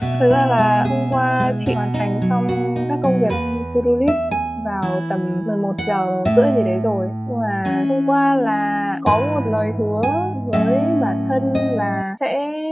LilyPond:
<<
  \new Staff \with { instrumentName = "Violin" } { \time 6/8 \key e \major \tempo 4. = 40 e''4. r4. | r2. | r2. | r2. | }
  \new Staff \with { instrumentName = "Nylon-string guitar" } { \time 6/8 \key e \major << { r2. | b'8. e''16 gis''4. fis''8 | e''2~ e''8 r8 | b'4 gis''8 e''4 dis''8 | } \\ { b,16 e'16 gis16 gis'16 e'16 gis16 b,16 dis'16 fis16 fis'16 dis'16 fis16 | e,4. <e e'>4. | a,4. <e cis'>4. | <gis, e e'>4. <a, fis cis'>4. | } >> }
>>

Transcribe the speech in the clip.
Thực ra là hôm qua chị hoàn thành xong các công việc trong to-do list vào tầm 11 giờ rưỡi gì đấy rồi. Nhưng mà hôm qua là có một lời hứa với bản thân là sẽ